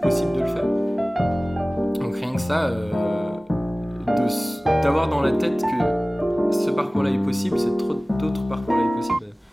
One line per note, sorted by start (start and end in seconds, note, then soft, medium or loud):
0.03 0.54 A#1 medium
0.03 1.16 F4 medium
0.03 1.16 G4 medium
0.03 0.44 D5 medium
0.41 0.59 E5 medium
0.59 1.03 G3 medium
0.59 0.97 D5 medium
0.63 1.04 A#3 soft
0.63 1.04 D4 medium
0.98 1.16 E5 medium
1.16 1.70 F1 medium
1.16 1.70 F2 medium
1.16 1.58 D5 medium
1.16 1.59 F5 medium
1.56 2.31 D5 medium
1.56 2.11 G5 medium
1.77 2.18 G3 medium
1.77 2.19 A#3 medium
1.77 2.19 D4 medium
2.34 2.85 F2 medium
2.92 3.34 F3 medium
2.92 3.34 G#3 soft
2.92 3.34 D#4 medium
3.50 4.00 A#1 medium
4.07 4.49 G#3 medium
4.07 4.49 A#3 medium
4.07 4.49 C4 soft
4.07 4.49 D4 medium
4.07 4.62 G#4 medium
4.07 4.62 D5 medium
4.07 4.67 F5 medium
4.65 5.15 D#2 medium
4.65 5.78 A#4 medium
4.65 5.78 D5 medium
4.65 5.19 G5 loud
5.23 5.64 G3 medium
5.23 5.65 A#3 medium
5.23 5.64 D4 medium
5.23 5.65 D#4 medium
5.23 5.65 F4 medium
5.63 5.80 A5 medium
5.80 6.30 A#1 medium
5.80 6.92 A4 medium
5.80 6.18 D5 medium
5.80 6.17 F5 medium
6.19 6.37 F4 medium
6.19 6.92 G4 soft
6.19 6.73 D5 medium
6.38 6.79 G3 medium
6.38 6.79 A3 soft
6.38 6.79 D4 medium
6.38 6.79 D#4 medium
6.38 6.80 F4 medium
6.95 7.45 G2 medium
7.51 7.94 G3 medium
7.51 7.94 A#3 medium
7.51 7.94 F4 medium
8.10 8.60 C2 medium
8.68 9.09 A#3 medium
8.68 9.09 C4 medium
8.68 9.10 D4 soft
8.68 9.10 E4 medium
8.68 9.10 A#5 loud
9.10 9.15 C6 loud